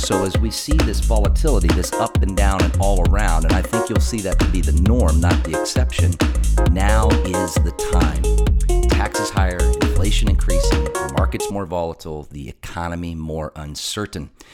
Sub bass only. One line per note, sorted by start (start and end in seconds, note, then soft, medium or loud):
0.71 1.00 A#1 loud
1.02 1.22 G#1 medium
1.25 1.58 F1 loud
1.61 1.69 A#1 medium
2.38 2.50 A#1 loud
2.74 2.82 F2 loud
2.83 3.03 D#1 medium
3.05 3.39 D#1 loud
3.42 3.49 F#1 medium
4.32 4.61 D#1 loud
4.63 4.83 C#2 medium
4.86 5.19 C#2 loud
5.22 5.30 F2 medium
5.99 6.10 F2 loud
6.35 6.42 G#1 loud
6.44 6.64 G#1 medium
6.66 6.99 A#1 loud
7.03 7.10 C#2 medium
7.93 8.22 A#1 loud
8.24 8.44 G#1 medium
8.47 8.80 F1 loud
8.83 8.90 A#1 medium
9.60 9.71 A#1 loud
9.96 10.03 F2 loud
10.05 10.25 D#1 medium
10.27 10.60 D#1 loud
10.64 10.71 F#1 medium